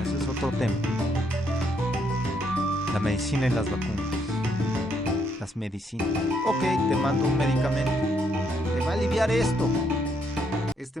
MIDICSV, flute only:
0, 0, Header, 1, 2, 480
1, 0, Start_track
1, 0, Key_signature, 1, "major"
1, 0, Tempo, 312663
1, 80, Time_signature, 4, 2, 24, 8
1, 16459, End_track
2, 0, Start_track
2, 0, Title_t, "Flute"
2, 0, Program_c, 0, 73
2, 2042, Note_on_c, 0, 74, 82
2, 2134, Note_off_c, 0, 74, 0
2, 2282, Note_on_c, 0, 76, 77
2, 2490, Note_off_c, 0, 76, 0
2, 2521, Note_on_c, 0, 79, 91
2, 2762, Note_on_c, 0, 83, 97
2, 2785, Note_off_c, 0, 79, 0
2, 3723, Note_on_c, 0, 86, 101
2, 3746, Note_off_c, 0, 83, 0
2, 4669, Note_off_c, 0, 86, 0
2, 9695, Note_on_c, 0, 83, 116
2, 10137, Note_off_c, 0, 83, 0
2, 10187, Note_on_c, 0, 81, 105
2, 10623, Note_off_c, 0, 81, 0
2, 10660, Note_on_c, 0, 83, 115
2, 10876, Note_off_c, 0, 83, 0
2, 10903, Note_on_c, 0, 79, 89
2, 11340, Note_off_c, 0, 79, 0
2, 11379, Note_on_c, 0, 79, 94
2, 11594, Note_off_c, 0, 79, 0
2, 11615, Note_on_c, 0, 75, 93
2, 12984, Note_off_c, 0, 75, 0
2, 16459, End_track
0, 0, End_of_file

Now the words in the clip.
ese es otro tema. La medicina y las vacunas. Las medicinas. Ok, te mando un medicamento. Te va a aliviar esto, este